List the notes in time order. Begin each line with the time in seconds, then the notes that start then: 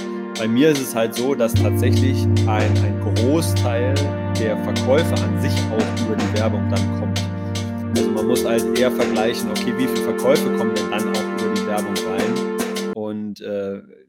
Already playing: G3 A#3 F4 G4 A4
0.35 closed hi-hat
0.75 closed hi-hat
1.16 closed hi-hat
1.54 G2 F3 A#3 D4, closed hi-hat
1.59 D4 F4
1.96 closed hi-hat
2.37 closed hi-hat
2.59 snare
2.75 closed hi-hat
3.16 closed hi-hat
3.56 closed hi-hat
3.96 closed hi-hat
4.35 closed hi-hat
4.76 closed hi-hat
4.98 closed hi-hat
5.16 closed hi-hat
5.57 closed hi-hat
5.79 snare
5.97 closed hi-hat
6.18 snare
6.36 closed hi-hat
6.76 closed hi-hat
7.16 closed hi-hat
7.55 closed hi-hat
7.94 G3 A#3 F4 A4, closed hi-hat, shaker
7.98 G4 A4
8.17 shaker
8.36 closed hi-hat
8.58 shaker
8.76 closed hi-hat, shaker
8.99 snare, shaker
9.16 closed hi-hat
9.39 shaker
9.55 closed hi-hat, shaker
9.79 shaker
9.96 closed hi-hat
10.19 shaker
10.35 closed hi-hat, shaker
10.57 shaker
10.76 closed hi-hat
10.99 shaker
11.14 closed hi-hat, shaker
11.38 closed hi-hat, shaker
11.56 closed hi-hat
11.78 shaker
11.96 closed hi-hat, shaker
12.18 snare, shaker
12.36 closed hi-hat
12.59 snare, shaker
12.75 closed hi-hat, shaker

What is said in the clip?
Bei mir ist es halt so, dass tatsächlich ein, ein Großteil der Verkäufe an sich auch über die Werbung dann kommt. Also man muss halt eher vergleichen, okay, wie viele Verkäufe kommen denn dann auch über die Werbung rein und äh,